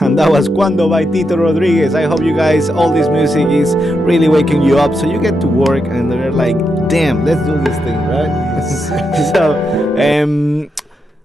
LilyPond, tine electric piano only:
\new Staff \with { instrumentName = "Tine electric piano" } { \time 4/4 \key g \major \tempo 4 = 71 << { r2. r16 <b' fis''>16 <a' d''>16 <e' a'>16~ | <e' a'>16 r2. r8. | r2 r8 <d'' g''>16 <b' fis''>16 <a' d''>16 <fis' b'>8 r16 | } \\ { <g d' fis' a' b'>1 | <f e' g' a' b'>2.~ <f e' g' a' b'>8 <e e' fis' g' d''>8~ | <e e' fis' g' d''>2.~ <e e' fis' g' d''>8 <a e' g' b' c''>8 | } >> }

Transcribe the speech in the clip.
And that was Cuando by Tito Rodriguez. I hope you guys, all this music is really waking you up. So you get to work and they're like, damn, let's do this thing, right? Yes. so, um,